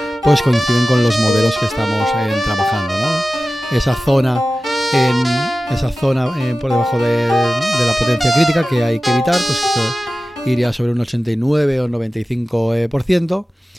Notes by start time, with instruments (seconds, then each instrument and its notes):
Already playing: harpsichord D4, trumpet A#4
0.23 harpsichord G4, trumpet A#4
0.39 harpsichord F4
0.53 trumpet D5
0.68 harpsichord F4
0.96 harpsichord D4
1.10 trumpet D#5
1.27 harpsichord A#3
1.56 harpsichord F4
1.71 harpsichord D4, trumpet A#4
2.00 harpsichord C4
2.29 harpsichord D4, trumpet D5
2.59 harpsichord G4
2.75 harpsichord F4
2.89 trumpet D#5
3.03 harpsichord F4
3.34 harpsichord D4
3.47 trumpet D5
3.63 harpsichord D#4
3.92 harpsichord F4
4.07 harpsichord D4
4.35 harpsichord C4
4.64 harpsichord D4, trumpet A#4
4.93 harpsichord G4
5.08 harpsichord F4
5.25 trumpet F4
5.37 harpsichord F4
5.67 harpsichord D4
5.97 harpsichord D#4
6.26 harpsichord F4
6.40 harpsichord D4
6.70 harpsichord C4, trumpet A#4
6.99 harpsichord D4
7.29 harpsichord G4, trumpet D#5
7.44 harpsichord F4
7.61 trumpet D#5
7.73 harpsichord F4
8.02 harpsichord D4
8.21 trumpet F5
8.32 harpsichord D#4
8.63 harpsichord F4
8.76 harpsichord D4
9.04 harpsichord C4, trumpet G#4
9.32 harpsichord D4, trumpet G#4
9.63 harpsichord G4
9.78 harpsichord F4
10.07 harpsichord F4
10.36 harpsichord D4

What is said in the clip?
pues coinciden con los modelos que estamos en, trabajando, ¿no? Esa zona en esa zona eh, por debajo de, la potencia crítica que hay que evitar, pues que eso iría sobre un 89 o 95%